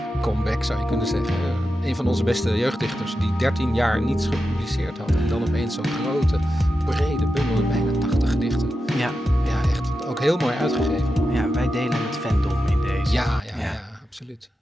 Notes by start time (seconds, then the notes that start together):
Already playing: A#3 D4 D#4 F4 A#4 F5 A#5 D6
0.15 C2
0.90 A#3 D4 D#4 F4
1.11 C2
1.29 F2, snare
1.67 G#3 G5 A#5 D#6
2.03 F2 G#3 A#3 D#4 G4
2.42 F2
2.80 snare
3.19 F2
3.56 D#2
3.93 G#3 A#3 D#4 G4
4.14 F1
4.32 snare
4.70 C2
5.07 D#2 G3 A#3 D4 F4 G5 D#6, kick, closed hi-hat, crash
5.29 closed hi-hat
5.46 D#2, closed hi-hat
5.67 closed hi-hat
5.84 snare, closed hi-hat
6.04 closed hi-hat
6.22 D#2, kick, closed hi-hat
6.43 closed hi-hat
6.61 kick, closed hi-hat
6.81 closed hi-hat
6.99 kick, closed hi-hat
7.18 D#2, closed hi-hat
7.37 A#1, snare, closed hi-hat
7.56 G3 A#3 D4 G4, closed hi-hat
7.74 G3 A#3 D4 G4, closed hi-hat
7.95 closed hi-hat
8.11 B1 A#3 C#4 D#4 F4 A#4 F5 C#6 D#6, kick, closed hi-hat
8.33 closed hi-hat
8.51 B1, closed hi-hat
8.71 closed hi-hat
8.89 snare, closed hi-hat
9.09 closed hi-hat
9.26 B1, kick, closed hi-hat
9.46 closed hi-hat
9.64 kick, closed hi-hat
9.84 closed hi-hat
10.02 closed hi-hat
10.22 closed hi-hat
10.40 snare, closed hi-hat
10.60 A#3 C#4 D#4 F#4, closed hi-hat
10.78 A#3 D4 D#4 G4 D6, kick, closed hi-hat
10.98 C2, closed hi-hat
11.15 C2 A#3 D4 D#4 F4, kick, closed hi-hat
11.36 closed hi-hat
11.54 C2, closed hi-hat
11.74 closed hi-hat
11.92 snare, closed hi-hat
12.12 closed hi-hat
12.30 C2, kick, closed hi-hat
12.50 closed hi-hat
12.68 kick, closed hi-hat
12.88 closed hi-hat
13.06 kick, closed hi-hat
13.26 C2, closed hi-hat